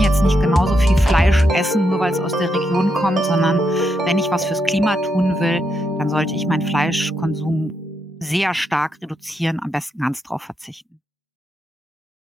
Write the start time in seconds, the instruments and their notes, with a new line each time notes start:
Already playing: 808-style bass G1, ambient pad D3 G3 A#3 G4, grand piano D5, synth bell D6
0.04 closed hi-hat
0.25 grand piano A4
0.46 grand piano A#4
0.56 808-style bass A#1, kick, closed hi-hat
0.66 grand piano D5, synth bell C6
0.87 synth bell A#5, closed hi-hat
0.97 808-style bass G1, kick, closed hi-hat
1.08 grand piano D5, clap, closed hi-hat
1.18 808-style bass D2, kick
1.39 closed hi-hat
1.50 ambient pad F#3 F#4, grand piano C5, synth bell A5
1.70 grand piano A#4
1.91 grand piano A4
2.13 grand piano A#4
2.33 grand piano C5, synth bell D6
2.54 grand piano A#4, synth bell C6
2.74 synth bell A#5
2.96 grand piano C5, synth bell C6
3.16 grand piano D5, synth bell D6
3.58 grand piano A4
3.79 grand piano A#4
3.99 grand piano D5, synth bell A5
4.41 grand piano D5
4.83 ambient pad D3 G3 A#3 G4, grand piano D5, synth bell A#5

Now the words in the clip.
jetzt nicht genauso viel Fleisch essen, nur weil es aus der Region kommt, sondern wenn ich was fürs Klima tun will, dann sollte ich meinen Fleischkonsum sehr stark reduzieren, am besten ganz drauf verzichten.